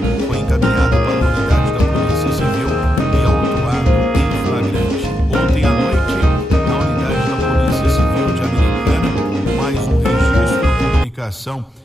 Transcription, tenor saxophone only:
0, 0, Header, 1, 2, 480
1, 0, Start_track
1, 0, Tempo, 588813
1, 1224, Time_signature, 4, 2, 24, 8
1, 9000, End_track
2, 0, Start_track
2, 0, Title_t, "Tenor saxophone"
2, 0, Program_c, 0, 66
2, 0, Note_on_c, 0, 68, 101
2, 125, Note_off_c, 0, 68, 0
2, 513, Note_on_c, 0, 70, 113
2, 732, Note_off_c, 0, 70, 0
2, 750, Note_on_c, 0, 68, 108
2, 970, Note_off_c, 0, 68, 0
2, 992, Note_on_c, 0, 65, 102
2, 1211, Note_off_c, 0, 65, 0
2, 1235, Note_on_c, 0, 63, 100
2, 1453, Note_off_c, 0, 63, 0
2, 1475, Note_on_c, 0, 63, 108
2, 1917, Note_off_c, 0, 63, 0
2, 1963, Note_on_c, 0, 60, 92
2, 2177, Note_off_c, 0, 60, 0
2, 2202, Note_on_c, 0, 60, 98
2, 2417, Note_off_c, 0, 60, 0
2, 2442, Note_on_c, 0, 63, 109
2, 3005, Note_off_c, 0, 63, 0
2, 3048, Note_on_c, 0, 68, 103
2, 3966, Note_off_c, 0, 68, 0
2, 4359, Note_on_c, 0, 70, 104
2, 4464, Note_off_c, 0, 70, 0
2, 4602, Note_on_c, 0, 68, 107
2, 4839, Note_on_c, 0, 65, 94
2, 4851, Note_off_c, 0, 68, 0
2, 5070, Note_off_c, 0, 65, 0
2, 5075, Note_on_c, 0, 63, 89
2, 5181, Note_off_c, 0, 63, 0
2, 5324, Note_on_c, 0, 63, 98
2, 5763, Note_off_c, 0, 63, 0
2, 5816, Note_on_c, 0, 60, 94
2, 6025, Note_off_c, 0, 60, 0
2, 6049, Note_on_c, 0, 60, 96
2, 6262, Note_off_c, 0, 60, 0
2, 6295, Note_on_c, 0, 63, 108
2, 6897, Note_on_c, 0, 68, 101
2, 6909, Note_off_c, 0, 63, 0
2, 7843, Note_off_c, 0, 68, 0
2, 8194, Note_on_c, 0, 70, 127
2, 8638, Note_off_c, 0, 70, 0
2, 8665, Note_on_c, 0, 68, 114
2, 9000, Note_off_c, 0, 68, 0
2, 9000, End_track
0, 0, End_of_file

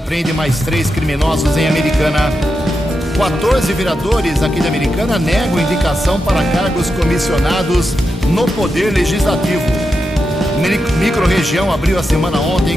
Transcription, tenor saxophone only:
0, 0, Header, 1, 2, 480
1, 0, Start_track
1, 0, Tempo, 483871
1, 1204, Time_signature, 4, 2, 24, 8
1, 12657, End_track
2, 0, Start_track
2, 0, Title_t, "Tenor saxophone"
2, 0, Program_c, 0, 66
2, 1448, Note_on_c, 0, 62, 99
2, 1670, Note_off_c, 0, 62, 0
2, 1682, Note_on_c, 0, 63, 110
2, 2129, Note_off_c, 0, 63, 0
2, 2163, Note_on_c, 0, 63, 110
2, 2387, Note_off_c, 0, 63, 0
2, 2401, Note_on_c, 0, 62, 107
2, 2879, Note_on_c, 0, 58, 95
2, 2894, Note_off_c, 0, 62, 0
2, 4322, Note_off_c, 0, 58, 0
2, 5292, Note_on_c, 0, 60, 90
2, 5511, Note_off_c, 0, 60, 0
2, 5529, Note_on_c, 0, 62, 108
2, 5973, Note_off_c, 0, 62, 0
2, 6012, Note_on_c, 0, 62, 103
2, 6118, Note_off_c, 0, 62, 0
2, 6250, Note_on_c, 0, 60, 106
2, 6728, Note_on_c, 0, 58, 93
2, 6743, Note_off_c, 0, 60, 0
2, 8166, Note_off_c, 0, 58, 0
2, 9124, Note_on_c, 0, 62, 93
2, 9367, Note_on_c, 0, 63, 108
2, 9381, Note_off_c, 0, 62, 0
2, 9843, Note_off_c, 0, 63, 0
2, 9849, Note_on_c, 0, 63, 104
2, 10088, Note_on_c, 0, 62, 110
2, 10103, Note_off_c, 0, 63, 0
2, 10569, Note_on_c, 0, 58, 93
2, 10584, Note_off_c, 0, 62, 0
2, 12007, Note_off_c, 0, 58, 0
2, 12657, End_track
0, 0, End_of_file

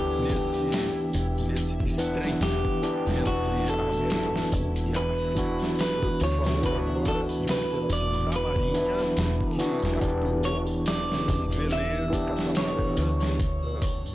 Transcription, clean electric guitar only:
0, 0, Header, 1, 2, 480
1, 0, Start_track
1, 0, Key_signature, 1, "minor"
1, 0, Tempo, 845070
1, 1848, Time_signature, 4, 2, 24, 8
1, 8029, End_track
2, 0, Start_track
2, 0, Title_t, "Clean electric guitar"
2, 0, Program_c, 0, 27
2, 0, Note_on_c, 0, 67, 91
2, 1371, Note_off_c, 0, 67, 0
2, 1378, Note_on_c, 0, 67, 91
2, 1855, Note_off_c, 0, 67, 0
2, 1857, Note_on_c, 0, 66, 85
2, 2097, Note_off_c, 0, 66, 0
2, 2099, Note_on_c, 0, 69, 82
2, 2551, Note_off_c, 0, 69, 0
2, 2819, Note_on_c, 0, 71, 88
2, 3292, Note_off_c, 0, 71, 0
2, 3298, Note_on_c, 0, 71, 83
2, 3540, Note_off_c, 0, 71, 0
2, 3542, Note_on_c, 0, 73, 91
2, 3779, Note_off_c, 0, 73, 0
2, 3781, Note_on_c, 0, 71, 85
2, 3844, Note_off_c, 0, 71, 0
2, 4022, Note_on_c, 0, 69, 73
2, 4085, Note_off_c, 0, 69, 0
2, 4264, Note_on_c, 0, 71, 94
2, 4500, Note_off_c, 0, 71, 0
2, 4503, Note_on_c, 0, 74, 107
2, 4742, Note_off_c, 0, 74, 0
2, 4747, Note_on_c, 0, 71, 90
2, 5435, Note_off_c, 0, 71, 0
2, 5936, Note_on_c, 0, 73, 75
2, 6000, Note_off_c, 0, 73, 0
2, 6178, Note_on_c, 0, 74, 85
2, 6658, Note_off_c, 0, 74, 0
2, 6660, Note_on_c, 0, 76, 103
2, 7138, Note_off_c, 0, 76, 0
2, 7140, Note_on_c, 0, 73, 75
2, 7591, Note_off_c, 0, 73, 0
2, 8029, End_track
0, 0, End_of_file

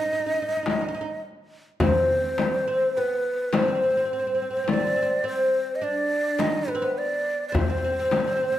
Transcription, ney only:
0, 0, Header, 1, 2, 480
1, 0, Start_track
1, 0, Tempo, 1147228
1, 754, Time_signature, 10, 3, 24, 8
1, 3594, End_track
2, 0, Start_track
2, 0, Title_t, "Ney"
2, 0, Program_c, 0, 77
2, 0, Note_on_c, 0, 75, 96
2, 501, Note_off_c, 0, 75, 0
2, 765, Note_on_c, 0, 72, 91
2, 1244, Note_on_c, 0, 71, 75
2, 1250, Note_off_c, 0, 72, 0
2, 1481, Note_on_c, 0, 72, 86
2, 1488, Note_off_c, 0, 71, 0
2, 1963, Note_on_c, 0, 74, 100
2, 1969, Note_off_c, 0, 72, 0
2, 2199, Note_off_c, 0, 74, 0
2, 2208, Note_on_c, 0, 72, 98
2, 2407, Note_on_c, 0, 75, 68
2, 2413, Note_off_c, 0, 72, 0
2, 2443, Note_on_c, 0, 74, 88
2, 2449, Note_off_c, 0, 75, 0
2, 2677, Note_on_c, 0, 75, 86
2, 2684, Note_off_c, 0, 74, 0
2, 2800, Note_on_c, 0, 71, 88
2, 2806, Note_off_c, 0, 75, 0
2, 2921, Note_on_c, 0, 74, 86
2, 2927, Note_off_c, 0, 71, 0
2, 3129, Note_off_c, 0, 74, 0
2, 3131, Note_on_c, 0, 74, 64
2, 3161, Note_on_c, 0, 72, 95
2, 3167, Note_off_c, 0, 74, 0
2, 3594, Note_off_c, 0, 72, 0
2, 3594, End_track
0, 0, End_of_file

